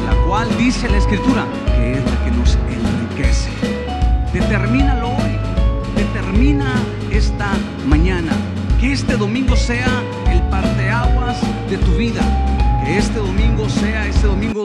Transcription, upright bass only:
0.00 0.10 A1 medium
0.12 0.50 E1 medium
0.51 0.89 F#1 medium
0.90 1.28 G#1 medium
1.29 1.52 A1 loud
1.53 muted upright bass stroke soft
1.67 2.05 B1 medium
2.06 2.44 C#2 loud
2.46 2.83 D#2 medium
2.84 3.22 F#2 medium
3.24 3.62 E2 medium
3.62 4.01 D2 loud
4.02 4.40 C#2 medium
4.40 4.79 B1 medium
4.80 5.18 A1 medium
5.19 5.57 G#1 loud
5.58 5.96 F#1 medium
5.97 6.35 A1 medium
6.35 6.74 B1 medium
6.75 7.13 G#1 loud
7.14 7.52 B1 medium
7.53 7.91 E2 loud
7.92 8.30 E2 medium
8.31 8.69 F#2 loud
8.70 9.08 G#2 medium
9.08 9.31 B2 medium
9.34 muted upright bass stroke soft
9.48 9.86 A2 medium
9.87 10.25 G#2 medium
10.26 10.64 C#2 medium
10.65 11.03 B1 loud
11.04 11.42 A#1 medium
11.43 11.81 A1 medium
11.82 12.20 A#1 medium
12.21 12.59 C2 loud
12.60 12.98 B1 medium
12.99 13.37 A1 loud
13.38 13.76 B1 medium
13.77 14.15 C#2 medium
14.16 14.52 E2 medium

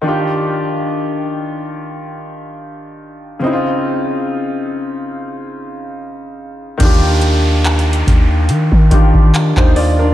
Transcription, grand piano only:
0.02 3.37 D#3 medium
0.02 3.38 D4 medium
0.06 3.39 F4 medium
0.06 3.40 G4 medium
3.39 6.75 C#3 medium
3.39 6.76 C4 medium
3.44 6.77 D#4 medium
3.44 3.51 E4 medium
3.53 6.81 F4 medium
6.78 8.86 D#3 medium
6.78 8.87 D4 medium
6.82 8.88 F4 medium
6.82 8.89 G4 medium
8.90 10.13 D#3 medium
8.90 9.34 D4 medium
8.90 9.34 F4 medium
8.90 9.35 G4 medium
9.57 9.75 D#4 medium
9.57 9.75 C5 medium
9.76 9.98 F4 medium
9.76 9.98 D5 medium
9.99 10.13 D4 medium
9.99 10.13 A#4 medium

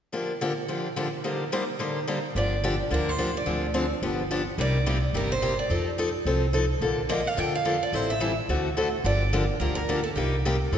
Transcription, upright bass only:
2.35 2.80 G1 medium
2.91 3.36 D2 medium
3.46 3.91 D2 medium
4.02 4.47 G1 medium
4.58 5.03 C2 medium
5.13 5.58 G1 medium
5.70 6.15 F2 medium
6.25 6.70 C2 medium
6.81 7.26 A#1 medium
7.37 7.82 F2 medium
7.93 8.38 A1 medium
8.48 8.93 D2 medium
9.04 9.49 G1 medium
9.60 10.05 D2 medium
10.16 10.61 C2 medium
10.72 10.77 F2 medium

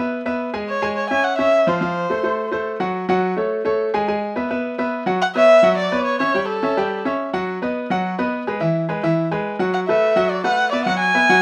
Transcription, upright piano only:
0.00 0.20 B3 medium
0.00 0.20 B4 medium
0.00 0.20 E5 medium
0.26 0.49 B3 medium
0.26 0.49 B4 medium
0.26 0.49 E5 medium
0.54 0.77 G#3 medium
0.54 0.77 G#4 medium
0.54 0.77 G#5 medium
0.82 1.05 G#3 medium
0.82 1.05 G#4 medium
0.82 1.06 G#5 medium
1.11 1.34 C#4 medium
1.11 1.34 C#5 medium
1.11 1.34 E5 medium
1.39 1.62 C#4 medium
1.39 1.62 C#5 medium
1.39 1.62 E5 medium
1.67 1.79 F3 medium
1.67 1.79 F4 medium
1.67 1.79 F5 medium
1.81 2.04 F3 medium
1.81 2.05 F4 medium
1.81 2.05 F5 medium
2.10 2.21 A3 medium
2.10 2.22 A4 medium
2.10 2.22 C5 medium
2.24 2.47 A3 medium
2.24 2.47 A4 medium
2.24 2.47 C5 medium
2.52 2.75 A3 medium
2.52 2.76 A4 medium
2.52 2.76 C5 medium
2.80 3.03 F#3 medium
2.80 3.04 F#4 medium
2.80 3.04 F#5 medium
3.09 3.32 F#3 medium
3.09 3.32 F#4 medium
3.09 3.33 F#5 medium
3.37 3.60 A3 medium
3.37 3.61 A4 medium
3.37 3.61 C#5 medium
3.65 3.88 A3 medium
3.65 3.89 A4 medium
3.65 3.89 C#5 medium
3.94 4.06 G#3 medium
3.94 4.06 G#4 medium
3.94 4.06 G#5 medium
4.08 4.31 G#3 medium
4.08 4.32 G#4 medium
4.08 4.32 G#5 medium
4.36 4.48 B3 medium
4.36 4.48 B4 medium
4.36 4.48 E5 medium
4.50 4.74 B3 medium
4.50 4.74 B4 medium
4.50 4.74 E5 medium
4.78 5.02 B3 medium
4.78 5.02 B4 medium
4.78 5.02 E5 medium
5.06 5.18 F#3 medium
5.06 5.19 F#4 medium
5.06 5.19 F#5 medium
5.35 5.59 B3 medium
5.35 5.59 B4 medium
5.35 5.59 C#5 medium
5.63 5.86 F#3 medium
5.63 5.87 F#4 medium
5.63 5.87 F#5 medium
5.92 6.15 B3 medium
5.92 6.15 B4 medium
5.92 6.15 C#5 medium
6.20 6.32 C#4 medium
6.20 6.32 C#5 medium
6.20 6.32 E5 medium
6.34 6.58 G3 medium
6.34 6.58 G4 medium
6.34 6.58 G5 medium
6.63 6.75 C#4 medium
6.63 6.75 C#5 medium
6.63 6.75 E5 medium
6.77 7.00 G3 medium
6.77 7.01 G4 medium
6.77 7.01 G5 medium
7.05 7.29 C#4 medium
7.05 7.29 C#5 medium
7.05 7.29 E5 medium
7.33 7.57 F#3 medium
7.33 7.57 F#4 medium
7.33 7.57 F#5 medium
7.62 7.85 B3 medium
7.62 7.85 B4 medium
7.62 7.86 D#5 medium
7.90 8.13 F#3 medium
7.90 8.14 F#4 medium
7.90 8.14 F#5 medium
8.19 8.42 B3 medium
8.19 8.42 B4 medium
8.19 8.42 D#5 medium
8.47 8.59 G#3 medium
8.47 8.59 G#4 medium
8.47 8.59 B4 medium
8.60 8.84 E3 medium
8.60 8.84 E4 medium
8.60 8.84 E5 medium
8.89 9.01 G#3 medium
8.89 9.01 G#4 medium
8.89 9.01 B4 medium
9.03 9.26 E3 medium
9.03 9.27 E4 medium
9.03 9.27 E5 medium
9.31 9.55 G#3 medium
9.31 9.55 G#4 medium
9.31 9.55 B4 medium
9.59 9.83 F#3 medium
9.59 9.83 F#4 medium
9.59 9.83 F#5 medium
9.89 10.12 A3 medium
9.89 10.12 A4 medium
9.89 10.12 B4 medium
10.16 10.39 F#3 medium
10.16 10.40 F#4 medium
10.16 10.40 F#5 medium
10.44 10.67 A3 medium
10.44 10.68 A4 medium
10.44 10.68 B4 medium
10.72 10.84 B3 medium
10.72 10.84 B4 medium
10.72 10.85 E5 medium
10.86 11.10 F#3 medium
10.86 11.10 F#4 medium
10.86 11.10 F#5 medium
11.14 11.26 B3 medium
11.14 11.27 B4 medium
11.14 11.27 E5 medium
11.29 11.42 F#3 medium
11.29 11.42 F#4 medium
11.29 11.42 F#5 medium

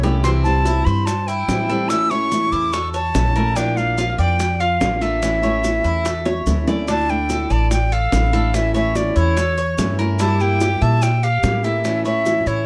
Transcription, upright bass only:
0.00 0.81 C2 medium
0.86 1.45 G2 medium
1.48 2.46 A2 medium
2.52 3.11 E2 medium
3.14 4.13 A#1 medium
4.19 4.77 F2 medium
4.81 5.79 A1 medium
5.84 6.43 E2 medium
6.47 7.44 D2 medium
7.50 8.08 A1 medium
8.12 9.10 A1 medium
9.16 9.74 E2 medium
9.78 10.75 G2 medium
10.82 11.40 A#2 medium
11.43 12.41 A2 medium
12.46 12.66 A2 medium

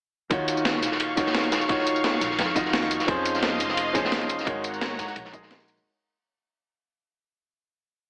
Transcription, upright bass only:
0.31 0.82 D#2 loud
0.82 2.02 A#1 medium
2.21 2.37 A#1 medium
2.38 2.98 F2 loud
3.08 3.61 F2 loud
3.60 4.45 F1 medium
4.47 5.00 G#1 medium
4.99 5.14 G#2 medium
5.16 5.76 A#1 medium
5.77 5.85 F#1 medium

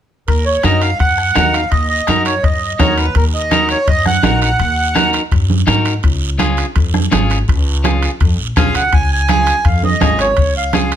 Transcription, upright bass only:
0.28 0.57 D#2 medium
0.64 0.93 F#2 medium
1.00 1.29 F#2 medium
1.36 1.65 D#2 medium
1.72 2.01 D#2 medium
2.08 2.37 F#2 medium
2.44 2.73 F#2 medium
2.80 3.09 D#2 medium
3.16 3.73 D#2 medium
3.88 4.17 F#2 medium
4.23 4.52 A#1 medium
4.60 5.18 D#2 medium
5.32 5.61 F#2 loud
5.68 5.97 G#2 medium
6.04 6.62 C#2 medium
6.76 7.05 F2 medium
7.13 7.42 G#1 medium
7.48 8.06 C#2 medium
8.21 8.35 F2 loud
8.39 8.55 A#1 medium
8.57 8.73 B1 medium
8.75 8.91 C#2 medium
8.93 9.51 C#2 medium
9.65 9.94 F2 medium
10.02 10.30 G#1 medium
10.38 10.95 C#2 medium

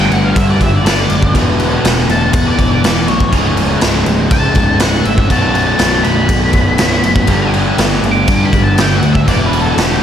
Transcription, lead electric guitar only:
0.00 0.12 G5 medium
0.12 0.23 F#5 medium
0.24 0.36 F5 medium
0.38 0.48 E5 medium
0.51 0.61 D5 medium
0.62 0.76 E5 medium
0.76 0.85 D5 medium
0.86 1.33 D5 loud
2.11 2.33 A5 loud
2.33 2.45 F#5 medium
2.48 2.69 D5 loud
2.70 3.06 D5 loud
3.08 3.32 C#5 loud
4.32 4.80 A5 loud
4.81 5.05 F#5 medium
5.05 5.29 E5 loud
5.31 5.41 A5 loud
5.42 6.03 A5 loud
6.04 7.49 B5 loud
8.11 8.44 D6 loud
8.45 8.61 B5 loud
8.63 8.78 A5 medium
8.80 8.95 G5 medium
8.96 9.12 F#5 loud
9.12 9.27 E5 loud
9.28 9.44 D5 medium
9.46 9.61 B4 loud
9.61 9.79 A4 medium
9.79 10.03 G4 medium

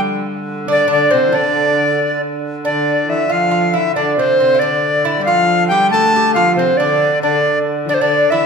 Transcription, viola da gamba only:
0.66 0.87 D3 medium
0.89 1.09 D3 medium
1.13 1.19 C3 medium
1.27 1.34 E3 medium
1.33 2.20 D3 medium
2.65 3.05 D3 medium
3.08 3.28 E3 medium
3.29 3.76 F3 medium
3.74 3.95 E3 medium
3.96 4.19 D3 medium
4.17 4.38 C3 medium
4.39 4.64 C3 medium
4.62 5.18 D3 medium
5.19 5.28 G3 medium
5.27 5.72 F3 medium
5.70 5.92 G3 medium
5.90 6.37 A3 medium
6.36 6.58 F3 medium
6.56 6.77 C3 medium
6.78 7.19 D3 medium
7.22 7.59 D3 medium
7.85 8.00 D3 medium
7.85 7.90 E3 medium
8.01 8.29 D3 medium
8.32 8.41 E3 medium

